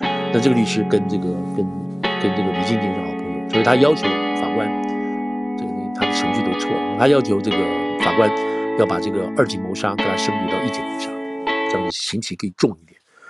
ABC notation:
X:1
M:4/4
L:1/8
Q:1/4=60
K:F#m
V:1 name="Clean electric guitar"
[F,,C,F,A,CG]4 [F,,C,F,A,CG] [F,A,CG]2 [F,A,CG] | [G,B,DG]4 [G,B,DG] [B,DG]2 [B,DG] | [A,,A,CEA]4 [A,,A,CEA] [CEA]2 [CEA] |]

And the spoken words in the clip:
那这个律师跟这个跟跟这个李静静是好朋友，所以他要求法官。这个呢，他的程序都错了。他要求这个法官要把这个二级谋杀给他升级到一级谋杀，这样子刑期可以重一点。